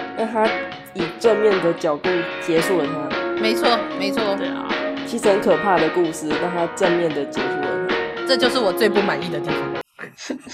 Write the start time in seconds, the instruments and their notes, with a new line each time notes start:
Already playing: fingered electric bass F#1, grand piano C#4 F#4 A#4 C#5, vibraphone F#5
0.18 closed hi-hat, tambourine
0.31 fingered electric bass F#1
0.44 fingered electric bass F#2, clean electric guitar C#4 F#4 A#4 C#5, snare, clap, closed hi-hat, tambourine
0.71 fingered electric bass C#2, kick, closed hi-hat, tambourine
0.98 fingered electric bass A#1, kick, snare, closed hi-hat, tambourine
1.24 fingered electric bass G#1, grand piano C#4 F#4 A#4 D#5, kick, closed hi-hat, tambourine
1.51 fingered electric bass F#1, clean electric guitar C#4 F#4 A#4 C#5, snare, clap, closed hi-hat, tambourine
1.77 fingered electric bass F1, closed hi-hat, tambourine
2.04 fingered electric bass F#1, tonewheel organ D#3 F#3 A#3 C#4, grand piano D#4 F#4 A#4 C#5, kick, snare, crash, tambourine
2.31 fingered electric bass C#2, closed hi-hat, tambourine
2.56 clean electric guitar C#4 F#4 A#4 D#5, snare, clap, closed hi-hat, tambourine
2.61 vibraphone C#4 C#5
2.72 muted fingered electric bass stroke
2.84 fingered electric bass A#1, vibraphone D#4 D#5, kick, closed hi-hat, tambourine
3.10 fingered electric bass G#1, grand piano D#4 F#4 A#4 C#5, vibraphone F4 F5, kick, snare, closed hi-hat, tambourine
3.37 fingered electric bass F#1, grand piano D#4 F#4 A#4 C#5, kick, closed hi-hat, tambourine
3.64 fingered electric bass C#2, clean electric guitar C#4 F#4 A#4 D#5, vibraphone D#4 D#5, snare, clap, closed hi-hat, tambourine
3.90 fingered electric bass D2, vibraphone C#4 C#5, closed hi-hat, tambourine
4.17 fingered electric bass D#2, grand piano D#3 D#4 F#4 A#4 C#5, kick, snare, closed hi-hat, tambourine
4.44 fingered electric bass D#2, closed hi-hat
4.69 clean electric guitar C#4 F#4 A#4 D#5, snare, clap, closed hi-hat, tambourine
4.84 muted fingered electric bass stroke
4.97 fingered electric bass D#2, kick, snare, closed hi-hat, tambourine
5.23 fingered electric bass D#3, grand piano D#4 F#4 A#4 C#5, kick, snare, closed hi-hat, tambourine
5.50 fingered electric bass A#1, grand piano D#4 F#4 A#4 D#5, kick, closed hi-hat, tambourine
5.77 clean electric guitar C#4 F#4 A#4 D#5, snare, clap, closed hi-hat, tambourine
6.04 fingered electric bass D#2, closed hi-hat, tambourine
6.18 fingered electric bass A#1
6.30 fingered electric bass B1, grand piano B2 D#4 F#4 A#4 B4, tonewheel organ B3, kick, snare, closed hi-hat, tambourine
6.57 fingered electric bass F#1, closed hi-hat, tambourine
6.83 clean electric guitar D#4 F#4 A#4 D#5, vibraphone D#4 D#5, snare, clap, closed hi-hat, tambourine
6.97 muted fingered electric bass stroke
7.10 fingered electric bass C#2, kick, closed hi-hat, tambourine
7.35 fingered electric bass B1, grand piano D#4 F#4 A#4 B4, vibraphone F#4 F#5, kick, snare, closed hi-hat, tambourine
7.62 fingered electric bass A#1, grand piano D#4 F#4 A#4 C#5, kick, closed hi-hat, tambourine
7.89 fingered electric bass D#2, clean electric guitar D#4 F#4 A#4 D#5, vibraphone A#4 A#5, snare, clap, closed hi-hat, tambourine
8.16 fingered electric bass C2, vibraphone F4 F5, closed hi-hat, tambourine
8.41 fingered electric bass C#2, grand piano C#3 C#4 F4 G#4 B4, tonewheel organ F3 C#4 G#4, kick, snare, closed hi-hat, tambourine
8.69 closed hi-hat, tambourine
8.82 fingered electric bass C#2
8.95 clean electric guitar B3 F4 G#4 C#5, snare, clap, closed hi-hat, tambourine
9.10 muted fingered electric bass stroke
9.22 fingered electric bass C#2, kick, closed hi-hat, tambourine
9.47 fingered electric bass C#3, grand piano C#4 F4 G#4 A#4, kick, snare, closed hi-hat, tambourine
9.74 fingered electric bass G#1, grand piano C#4 F4 G#4 B4, kick, closed hi-hat, tambourine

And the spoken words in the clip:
那他以正面的角度结束了他，没错没错，对啊，其实很可怕的故事，但他正面的结束了他。这就是我最不满意的地方，